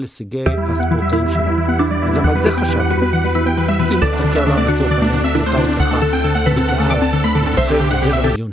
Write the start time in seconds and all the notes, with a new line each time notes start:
0.46 E2 E3 G3 B3 G4 E5 F#5
0.57 G3 E4
0.68 E3 E4
0.79 B3 F#5
0.90 E3 E4
1.02 G3 E5
1.13 E3 E4
1.24 B3 E4
1.35 E3 E5
1.46 G3 E4
1.57 E3 E4
1.68 B3 F#5
1.79 E3 D4 E4
1.91 G3 D5
2.02 E3 E4
2.13 B3 E4
2.24 E2 E3 F#5
2.35 G3 B4
2.46 E3 G4 B4
2.57 B3 G5
2.68 E3 B4
2.79 G3 F#5
2.91 E3 F#4 B4
3.02 B3 B4
3.13 E3 F#5
3.24 G3 B4
3.35 E3 E4 B4
3.46 B3 G5
3.57 E3 B4
3.68 G3 E5
3.79 E3 B4
3.91 B3 B4
4.02 D2 D3 A3 C4 A4 D5
4.13 A3 D4
4.24 D3 D4
4.35 C4 E5
4.46 D3 D4
4.57 A3 D5
4.68 D3 D4 F#4
4.79 C4 D4
4.91 D3 D5
5.02 A3 D4
5.13 D3 D4
5.24 C4 E5
5.35 D3 D4 E4
5.46 A3 C5
5.57 D3 D4
5.68 C4 D4
5.79 D2 D3 F#5
5.91 A3 A4
6.02 D3 A4
6.13 C4 G5
6.24 D3 A4
6.35 A3 F#5
6.46 D3 A4 B4
6.57 C4 A4
6.68 D3 F#5
6.79 A3 A4
6.90 D3 A4 D5
7.02 C4 A5
7.13 D3 A4
7.24 A3 B5
7.35 D3 A4
7.46 C4 A4
7.57 C2 C3 D3 D4 G4 C5 E5
7.68 C4 G4
7.79 D3 G4
7.91 D4 F#5
8.02 D3 G4
8.13 C4 E5
8.24 D3 G4 A4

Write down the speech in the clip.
הישגי הספורטאים שלו. וגם על זה חשבנו. אם משחקי העולם לצורך העניין ספורטאי זכה בזהב, הוא זוכה ברבע מיליון